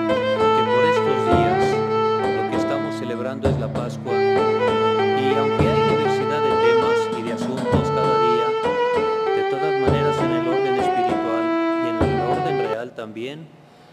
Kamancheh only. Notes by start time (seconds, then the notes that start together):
Already playing: E4
0.09 C5
0.16 B4
0.23 C5
0.38 A4
0.68 B4
0.96 A4
1.06 G4 A4
1.27 F4
1.43 G4
1.73 A4
1.89 A4
2.15 A4
2.19 G4
2.51 E4
4.08 G4
4.38 A4
4.61 B4
4.68 A4
4.99 G4
5.31 A4
5.60 A4
6.05 G4
6.20 A4
6.64 A#4
6.75 A4
6.88 A#4
7.00 A4
7.65 B4
7.75 A4
8.65 B4
8.97 A4
9.26 G4
9.58 G4
9.88 A4
10.21 E4
10.52 G4
10.81 F#4
11.11 E4
12.03 G4
12.18 F#4
12.49 G4
12.65 A4